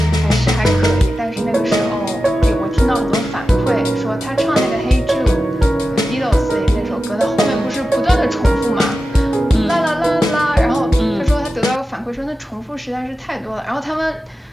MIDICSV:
0, 0, Header, 1, 5, 480
1, 0, Start_track
1, 0, Key_signature, 5, "minor"
1, 0, Tempo, 707547
1, 687, Time_signature, 4, 2, 24, 8
1, 7975, End_track
2, 0, Start_track
2, 0, Title_t, "Upright piano"
2, 0, Program_c, 0, 0
2, 0, Control_c, 0, 64, 127
2, 0, Note_on_c, 0, 56, 46
2, 0, Note_on_c, 0, 59, 45
2, 0, Note_on_c, 0, 63, 50
2, 438, Note_on_c, 0, 71, 70
2, 451, Note_off_c, 0, 63, 0
2, 451, Note_on_c, 0, 63, 61
2, 472, Note_off_c, 0, 71, 0
2, 485, Note_off_c, 0, 63, 0
2, 560, Note_on_c, 0, 70, 71
2, 571, Note_on_c, 0, 63, 56
2, 696, Control_c, 0, 64, 0
2, 698, Note_off_c, 0, 56, 0
2, 701, Note_off_c, 0, 59, 0
2, 801, Control_c, 0, 64, 127
2, 923, Note_on_c, 0, 56, 48
2, 926, Note_on_c, 0, 58, 45
2, 931, Note_on_c, 0, 59, 49
2, 1022, Note_off_c, 0, 63, 0
2, 1044, Note_on_c, 0, 73, 67
2, 1054, Note_on_c, 0, 64, 52
2, 1058, Note_off_c, 0, 70, 0
2, 1078, Note_off_c, 0, 73, 0
2, 1088, Note_off_c, 0, 64, 0
2, 1163, Note_on_c, 0, 75, 82
2, 1175, Note_on_c, 0, 68, 63
2, 1507, Note_off_c, 0, 68, 0
2, 1521, Note_on_c, 0, 73, 76
2, 1530, Note_on_c, 0, 64, 62
2, 1537, Note_off_c, 0, 75, 0
2, 1619, Note_off_c, 0, 56, 0
2, 1620, Note_off_c, 0, 58, 0
2, 1623, Note_off_c, 0, 59, 0
2, 1640, Note_on_c, 0, 71, 65
2, 1641, Note_off_c, 0, 64, 0
2, 1648, Note_off_c, 0, 73, 0
2, 1649, Note_on_c, 0, 63, 53
2, 1872, Note_off_c, 0, 63, 0
2, 1885, Note_on_c, 0, 70, 73
2, 1891, Note_off_c, 0, 71, 0
2, 1893, Note_on_c, 0, 61, 56
2, 2344, Note_off_c, 0, 61, 0
2, 2367, Note_on_c, 0, 54, 46
2, 2367, Note_on_c, 0, 71, 77
2, 2370, Note_on_c, 0, 46, 42
2, 2373, Note_on_c, 0, 63, 54
2, 2378, Control_c, 0, 64, 0
2, 2382, Note_off_c, 0, 70, 0
2, 2485, Note_off_c, 0, 63, 0
2, 2487, Note_on_c, 0, 70, 69
2, 2492, Note_off_c, 0, 71, 0
2, 2495, Note_on_c, 0, 61, 61
2, 2501, Control_c, 0, 64, 127
2, 2945, Note_off_c, 0, 61, 0
2, 2968, Note_on_c, 0, 73, 66
2, 2976, Note_on_c, 0, 64, 50
2, 2983, Note_off_c, 0, 70, 0
2, 3084, Note_off_c, 0, 64, 0
2, 3090, Note_on_c, 0, 75, 76
2, 3092, Note_off_c, 0, 73, 0
2, 3099, Note_on_c, 0, 66, 58
2, 3425, Note_off_c, 0, 75, 0
2, 3429, Note_off_c, 0, 66, 0
2, 3451, Note_on_c, 0, 73, 75
2, 3460, Note_on_c, 0, 64, 55
2, 3559, Note_off_c, 0, 54, 0
2, 3562, Note_off_c, 0, 73, 0
2, 3567, Note_off_c, 0, 64, 0
2, 3569, Note_on_c, 0, 54, 38
2, 3571, Note_on_c, 0, 71, 67
2, 3574, Note_on_c, 0, 70, 31
2, 3576, Note_on_c, 0, 63, 58
2, 3786, Note_off_c, 0, 54, 0
2, 3788, Note_off_c, 0, 70, 0
2, 3797, Note_off_c, 0, 63, 0
2, 3807, Note_on_c, 0, 70, 73
2, 3816, Note_on_c, 0, 61, 57
2, 3818, Note_off_c, 0, 71, 0
2, 4263, Note_off_c, 0, 46, 0
2, 4266, Note_off_c, 0, 61, 0
2, 4292, Note_on_c, 0, 71, 74
2, 4299, Note_on_c, 0, 63, 58
2, 4303, Note_off_c, 0, 70, 0
2, 4403, Note_off_c, 0, 63, 0
2, 4403, Note_off_c, 0, 71, 0
2, 4406, Note_on_c, 0, 70, 72
2, 4413, Note_on_c, 0, 63, 54
2, 4526, Note_on_c, 0, 56, 44
2, 4530, Note_on_c, 0, 58, 44
2, 4535, Note_on_c, 0, 59, 54
2, 4539, Control_c, 0, 64, 0
2, 4648, Control_c, 0, 64, 127
2, 4865, Note_off_c, 0, 63, 0
2, 4891, Note_on_c, 0, 73, 69
2, 4900, Note_on_c, 0, 64, 51
2, 4903, Note_off_c, 0, 70, 0
2, 4925, Note_off_c, 0, 73, 0
2, 4934, Note_off_c, 0, 64, 0
2, 5010, Note_on_c, 0, 75, 79
2, 5018, Note_on_c, 0, 68, 64
2, 5221, Note_off_c, 0, 56, 0
2, 5223, Note_off_c, 0, 58, 0
2, 5226, Note_off_c, 0, 59, 0
2, 5349, Note_off_c, 0, 68, 0
2, 5372, Note_on_c, 0, 73, 76
2, 5381, Note_off_c, 0, 75, 0
2, 5381, Note_on_c, 0, 64, 52
2, 5488, Note_off_c, 0, 64, 0
2, 5489, Note_on_c, 0, 56, 38
2, 5490, Note_on_c, 0, 70, 33
2, 5490, Note_on_c, 0, 71, 68
2, 5494, Note_on_c, 0, 59, 41
2, 5495, Note_off_c, 0, 73, 0
2, 5497, Note_on_c, 0, 63, 53
2, 5544, Note_off_c, 0, 71, 0
2, 5550, Note_off_c, 0, 63, 0
2, 5706, Note_off_c, 0, 56, 0
2, 5707, Note_off_c, 0, 70, 0
2, 5709, Note_off_c, 0, 59, 0
2, 5729, Note_on_c, 0, 70, 86
2, 5737, Note_on_c, 0, 61, 59
2, 6187, Note_off_c, 0, 61, 0
2, 6194, Note_off_c, 0, 70, 0
2, 6204, Note_on_c, 0, 70, 66
2, 6213, Note_on_c, 0, 61, 54
2, 6319, Note_off_c, 0, 70, 0
2, 6323, Note_off_c, 0, 61, 0
2, 6328, Note_on_c, 0, 68, 61
2, 6339, Note_on_c, 0, 59, 49
2, 6444, Note_off_c, 0, 59, 0
2, 6450, Note_on_c, 0, 52, 42
2, 6454, Note_on_c, 0, 59, 43
2, 6458, Note_on_c, 0, 63, 48
2, 6460, Control_c, 0, 64, 0
2, 6567, Control_c, 0, 64, 127
2, 6770, Note_off_c, 0, 52, 0
2, 6772, Note_off_c, 0, 59, 0
2, 6774, Note_off_c, 0, 63, 0
2, 6809, Note_on_c, 0, 71, 64
2, 6818, Note_on_c, 0, 63, 51
2, 6824, Note_off_c, 0, 68, 0
2, 7149, Note_off_c, 0, 63, 0
2, 7172, Note_on_c, 0, 73, 64
2, 7176, Note_on_c, 0, 52, 40
2, 7176, Note_on_c, 0, 59, 35
2, 7179, Note_on_c, 0, 63, 42
2, 7181, Note_off_c, 0, 71, 0
2, 7182, Note_on_c, 0, 64, 54
2, 7390, Note_off_c, 0, 52, 0
2, 7390, Note_off_c, 0, 59, 0
2, 7392, Note_off_c, 0, 63, 0
2, 7400, Note_off_c, 0, 64, 0
2, 7410, Note_on_c, 0, 71, 57
2, 7419, Note_off_c, 0, 73, 0
2, 7420, Note_on_c, 0, 64, 42
2, 7975, Note_off_c, 0, 64, 0
2, 7975, Note_off_c, 0, 71, 0
2, 7975, End_track
3, 0, Start_track
3, 0, Title_t, "String section"
3, 0, Program_c, 1, 48
3, 0, Note_on_c, 1, 47, 65
3, 0, Note_on_c, 1, 51, 58
3, 0, Note_on_c, 1, 56, 57
3, 0, Note_on_c, 1, 63, 62
3, 0, Note_on_c, 1, 70, 64
3, 664, Note_off_c, 1, 47, 0
3, 664, Note_off_c, 1, 56, 0
3, 664, Note_off_c, 1, 63, 0
3, 666, Note_off_c, 1, 51, 0
3, 669, Note_off_c, 1, 70, 0
3, 7975, End_track
4, 0, Start_track
4, 0, Title_t, "Fingered electric bass"
4, 0, Program_c, 2, 33
4, 0, Note_on_c, 2, 39, 73
4, 191, Note_off_c, 2, 39, 0
4, 204, Note_on_c, 2, 35, 70
4, 429, Note_off_c, 2, 35, 0
4, 445, Note_on_c, 2, 30, 69
4, 669, Note_off_c, 2, 30, 0
4, 7975, End_track
5, 0, Start_track
5, 0, Title_t, "Drums"
5, 84, Note_on_c, 9, 38, 46
5, 152, Note_off_c, 9, 38, 0
5, 205, Note_on_c, 9, 38, 61
5, 272, Note_off_c, 9, 38, 0
5, 320, Note_on_c, 9, 38, 66
5, 388, Note_off_c, 9, 38, 0
5, 441, Note_on_c, 9, 38, 73
5, 509, Note_off_c, 9, 38, 0
5, 563, Note_on_c, 9, 38, 61
5, 631, Note_off_c, 9, 38, 0
5, 683, Note_on_c, 9, 42, 79
5, 686, Note_on_c, 9, 36, 94
5, 751, Note_off_c, 9, 42, 0
5, 753, Note_off_c, 9, 36, 0
5, 928, Note_on_c, 9, 42, 52
5, 995, Note_off_c, 9, 42, 0
5, 1046, Note_on_c, 9, 42, 43
5, 1114, Note_off_c, 9, 42, 0
5, 1165, Note_on_c, 9, 42, 57
5, 1167, Note_on_c, 9, 38, 73
5, 1233, Note_off_c, 9, 42, 0
5, 1235, Note_off_c, 9, 38, 0
5, 1406, Note_on_c, 9, 42, 63
5, 1473, Note_off_c, 9, 42, 0
5, 1526, Note_on_c, 9, 42, 38
5, 1594, Note_off_c, 9, 42, 0
5, 1647, Note_on_c, 9, 36, 72
5, 1650, Note_on_c, 9, 42, 69
5, 1714, Note_off_c, 9, 36, 0
5, 1718, Note_off_c, 9, 42, 0
5, 1887, Note_on_c, 9, 36, 70
5, 1888, Note_on_c, 9, 42, 56
5, 1955, Note_off_c, 9, 36, 0
5, 1955, Note_off_c, 9, 42, 0
5, 2002, Note_on_c, 9, 42, 44
5, 2070, Note_off_c, 9, 42, 0
5, 2125, Note_on_c, 9, 38, 78
5, 2125, Note_on_c, 9, 42, 58
5, 2193, Note_off_c, 9, 38, 0
5, 2193, Note_off_c, 9, 42, 0
5, 2367, Note_on_c, 9, 42, 58
5, 2368, Note_on_c, 9, 36, 82
5, 2434, Note_off_c, 9, 42, 0
5, 2436, Note_off_c, 9, 36, 0
5, 2486, Note_on_c, 9, 42, 38
5, 2553, Note_off_c, 9, 42, 0
5, 2612, Note_on_c, 9, 42, 71
5, 2679, Note_off_c, 9, 42, 0
5, 2854, Note_on_c, 9, 42, 48
5, 2922, Note_off_c, 9, 42, 0
5, 2971, Note_on_c, 9, 42, 43
5, 3039, Note_off_c, 9, 42, 0
5, 3093, Note_on_c, 9, 42, 66
5, 3095, Note_on_c, 9, 38, 78
5, 3161, Note_off_c, 9, 42, 0
5, 3163, Note_off_c, 9, 38, 0
5, 3330, Note_on_c, 9, 36, 77
5, 3331, Note_on_c, 9, 42, 60
5, 3398, Note_off_c, 9, 36, 0
5, 3399, Note_off_c, 9, 42, 0
5, 3452, Note_on_c, 9, 42, 40
5, 3520, Note_off_c, 9, 42, 0
5, 3571, Note_on_c, 9, 36, 69
5, 3575, Note_on_c, 9, 42, 77
5, 3639, Note_off_c, 9, 36, 0
5, 3643, Note_off_c, 9, 42, 0
5, 3811, Note_on_c, 9, 36, 65
5, 3815, Note_on_c, 9, 42, 56
5, 3879, Note_off_c, 9, 36, 0
5, 3882, Note_off_c, 9, 42, 0
5, 3931, Note_on_c, 9, 42, 49
5, 3998, Note_off_c, 9, 42, 0
5, 4053, Note_on_c, 9, 42, 64
5, 4054, Note_on_c, 9, 38, 72
5, 4121, Note_off_c, 9, 38, 0
5, 4121, Note_off_c, 9, 42, 0
5, 4291, Note_on_c, 9, 36, 76
5, 4291, Note_on_c, 9, 42, 52
5, 4358, Note_off_c, 9, 36, 0
5, 4359, Note_off_c, 9, 42, 0
5, 4411, Note_on_c, 9, 42, 38
5, 4479, Note_off_c, 9, 42, 0
5, 4530, Note_on_c, 9, 42, 69
5, 4531, Note_on_c, 9, 36, 96
5, 4597, Note_off_c, 9, 42, 0
5, 4599, Note_off_c, 9, 36, 0
5, 4771, Note_on_c, 9, 42, 49
5, 4839, Note_off_c, 9, 42, 0
5, 4888, Note_on_c, 9, 42, 47
5, 4956, Note_off_c, 9, 42, 0
5, 5008, Note_on_c, 9, 42, 63
5, 5010, Note_on_c, 9, 38, 74
5, 5076, Note_off_c, 9, 42, 0
5, 5077, Note_off_c, 9, 38, 0
5, 5250, Note_on_c, 9, 42, 56
5, 5318, Note_off_c, 9, 42, 0
5, 5369, Note_on_c, 9, 42, 43
5, 5437, Note_off_c, 9, 42, 0
5, 5490, Note_on_c, 9, 36, 71
5, 5492, Note_on_c, 9, 42, 74
5, 5558, Note_off_c, 9, 36, 0
5, 5560, Note_off_c, 9, 42, 0
5, 5731, Note_on_c, 9, 36, 72
5, 5734, Note_on_c, 9, 42, 53
5, 5799, Note_off_c, 9, 36, 0
5, 5802, Note_off_c, 9, 42, 0
5, 5848, Note_on_c, 9, 42, 49
5, 5916, Note_off_c, 9, 42, 0
5, 5969, Note_on_c, 9, 42, 62
5, 5970, Note_on_c, 9, 38, 83
5, 6037, Note_off_c, 9, 38, 0
5, 6037, Note_off_c, 9, 42, 0
5, 6208, Note_on_c, 9, 42, 56
5, 6209, Note_on_c, 9, 36, 72
5, 6276, Note_off_c, 9, 42, 0
5, 6277, Note_off_c, 9, 36, 0
5, 6328, Note_on_c, 9, 42, 37
5, 6395, Note_off_c, 9, 42, 0
5, 6448, Note_on_c, 9, 42, 76
5, 6450, Note_on_c, 9, 36, 97
5, 6516, Note_off_c, 9, 42, 0
5, 6518, Note_off_c, 9, 36, 0
5, 6572, Note_on_c, 9, 38, 25
5, 6574, Note_on_c, 9, 42, 28
5, 6640, Note_off_c, 9, 38, 0
5, 6642, Note_off_c, 9, 42, 0
5, 6693, Note_on_c, 9, 42, 52
5, 6761, Note_off_c, 9, 42, 0
5, 6812, Note_on_c, 9, 42, 42
5, 6879, Note_off_c, 9, 42, 0
5, 6931, Note_on_c, 9, 42, 63
5, 6932, Note_on_c, 9, 38, 84
5, 6998, Note_off_c, 9, 42, 0
5, 7000, Note_off_c, 9, 38, 0
5, 7050, Note_on_c, 9, 42, 29
5, 7118, Note_off_c, 9, 42, 0
5, 7170, Note_on_c, 9, 36, 71
5, 7170, Note_on_c, 9, 42, 57
5, 7238, Note_off_c, 9, 36, 0
5, 7238, Note_off_c, 9, 42, 0
5, 7289, Note_on_c, 9, 42, 41
5, 7356, Note_off_c, 9, 42, 0
5, 7411, Note_on_c, 9, 36, 74
5, 7411, Note_on_c, 9, 42, 69
5, 7478, Note_off_c, 9, 36, 0
5, 7479, Note_off_c, 9, 42, 0
5, 7651, Note_on_c, 9, 36, 69
5, 7653, Note_on_c, 9, 42, 58
5, 7719, Note_off_c, 9, 36, 0
5, 7721, Note_off_c, 9, 42, 0
5, 7768, Note_on_c, 9, 42, 49
5, 7836, Note_off_c, 9, 42, 0
5, 7889, Note_on_c, 9, 42, 65
5, 7890, Note_on_c, 9, 38, 83
5, 7957, Note_off_c, 9, 42, 0
5, 7958, Note_off_c, 9, 38, 0
5, 7975, End_track
0, 0, End_of_file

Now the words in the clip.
哎，是还可以，但是那个时候有我听到很多反馈，说他唱那个《Hey Jude》呃，Beatles 的那首歌，到后面不是不断的重复嘛，嗯 啦啦啦啦，然后他说他得到个反馈说那重复实在是太多了，然后他们